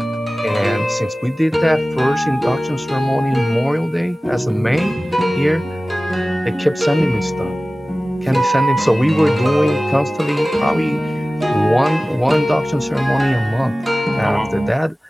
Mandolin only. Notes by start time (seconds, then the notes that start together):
Already playing: D5
0.26 D#5
0.38 D5
0.47 C5
0.55 D5
0.64 C5
1.54 A#4
1.98 G#4
2.42 A#4
2.88 G#4
3.35 A#4
4.77 C5
5.12 B4
5.21 A#4
5.90 G#4
6.13 F#4
6.81 A#4
8.35 B4
8.78 C5
9.09 C#5
9.19 C5
9.27 A#4
9.36 C5
9.45 D#5
9.68 C5
10.20 C#5
10.28 C5
10.37 A#4
10.45 C5
10.52 A#4
11.42 G#4
11.86 C5
12.31 A#4
12.97 G#4
13.20 F#4
13.86 A#4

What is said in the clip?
And since we did that first induction ceremony in memorial day that's in may here they kept sending me stuff. Candy sending so we were doing constantly probably one one induction ceremony a month and oh, after that